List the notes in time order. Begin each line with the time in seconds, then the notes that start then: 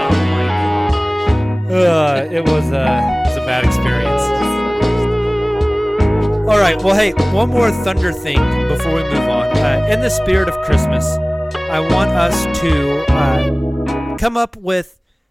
Already playing: D#4 F#4 G#4 B4 A#5
0.09 F#2 F#3 B3 D#4 F#4 B4, snare, closed hi-hat
0.49 D#4 G#4
0.89 kick, snare, closed hi-hat
0.93 G#4
1.27 G#2 F#3 B3 D#4, kick, closed hi-hat
2.07 closed hi-hat
2.45 D#2 F#3 B3 D#4, snare, closed hi-hat
2.83 G#2 F#3 B3 D#4
2.87 G#5
3.08 F#5
3.25 D#5, kick, snare, closed hi-hat
3.48 D5
3.62 B1 G#2 F#3 B3 D#4 F#4 A#4 B4, kick, closed hi-hat
3.67 C#5
3.87 B4
4.06 G#4
4.40 G#2 F#3 B3 D#4 G#4, closed hi-hat
4.80 A#1 F#3 B3 D#4, snare, closed hi-hat
5.61 kick, closed hi-hat
5.98 G#1 G#2 F#3 B3 D#4, kick, closed hi-hat
6.79 closed hi-hat
7.17 F#1 F#3 B3 D#4, snare, closed hi-hat
7.55 G#2 F#3 B3 D#4
7.97 kick, snare, closed hi-hat
8.35 B1 G#2 F#3 B3 D#4 F#4 B4 D#5 A#5, kick, closed hi-hat
8.80 C#5
9.12 G#2 F#3 B3 D#4, closed hi-hat
9.18 D#5
9.51 G#1 F#3 B3 D#4, closed hi-hat
9.56 snare
10.33 kick, snare, closed hi-hat
10.70 D#2 G#2 F#3 B3 D#4, kick, closed hi-hat
11.51 closed hi-hat
11.56 C#5
11.89 B1 F#3 B3 D#4 D#5, snare, closed hi-hat
12.30 G#2 F#3 B3 D#4
12.34 C#5
12.69 C#5, kick, closed hi-hat
13.07 C#2 C#3 B3 D#4 E4 G#4, kick, closed hi-hat
13.87 C#3 B3 E4 G#4, closed hi-hat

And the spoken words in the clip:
Oh my gosh. Uh, it was uh, it was a bad experience. Uh, that's It's the funny. worst. You're the worst. All right. Well, hey, one more Thunder thing before we move on. Uh, in the spirit of Christmas, I want us to uh, come up with